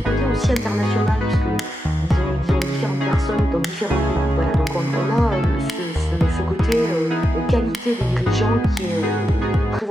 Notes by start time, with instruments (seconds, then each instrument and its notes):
0.05 analog synth bass G#1, analog polysynth B3 D#4 F#4 G#4
0.44 analog synth bass G#2, kick
0.56 finger snap
0.82 analog polysynth B3 D#4 F#4 G#4
1.08 kick
1.20 analog polysynth B3 D#4 F#4 B4
1.33 kick
1.59 finger snap
1.85 analog synth bass D#2
2.10 analog synth bass C#2, analog polysynth C#4 D#4 E4 G#4, kick
2.49 analog synth bass C#3, analog polysynth C#4 D#4 E4 G#4, kick
2.62 finger snap
3.00 analog polysynth C#4 D#4 E4 G#4
3.13 kick
3.39 kick
3.64 finger snap
3.90 analog synth bass C#2, analog polysynth A3 C#4 E4 G#4
4.16 analog synth bass C#2
4.54 analog synth bass C#3, kick
4.67 finger snap
4.92 analog polysynth A3 C#4 E4 G#4
5.18 kick
5.31 analog polysynth A3 C#4 E4 A4
5.44 kick
5.70 finger snap
5.95 analog synth bass D#2
6.21 analog synth bass E2, analog polysynth B3 D#4 E4 G#4, kick
6.59 analog synth bass E3, analog polysynth B3 D#4 E4 G#4, kick
6.72 finger snap
7.10 analog polysynth B3 D#4 E4 G#4
7.23 kick
7.49 kick
7.75 finger snap
8.00 analog synth bass B1
8.26 analog synth bass G#1, analog polysynth B3 D#4 F#4 G#4
8.64 analog synth bass G#2, kick
8.77 finger snap
9.02 analog polysynth B3 D#4 F#4 G#4
9.29 kick
9.41 analog polysynth B3 D#4 F#4 G#4
9.54 kick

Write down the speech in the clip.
côté aussi international puisque ils ont, ils ont différentes personnes dans différents pays. Voilà, donc on, a euh, ce, ce, côté euh, qualité des dirigeants qui est très